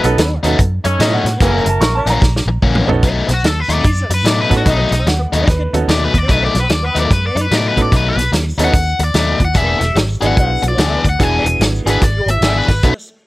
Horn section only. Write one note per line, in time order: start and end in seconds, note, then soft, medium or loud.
0.00 0.29 B3 medium
0.00 0.28 D#4 medium
0.00 0.29 A4 medium
0.00 0.29 B4 loud
0.84 1.31 C#4 medium
0.84 1.31 D#4 medium
0.84 1.31 A4 medium
0.84 1.31 C#5 loud
1.40 2.10 A#3 medium
1.40 2.10 E4 medium
1.40 2.10 F#4 medium
1.40 2.10 A#4 medium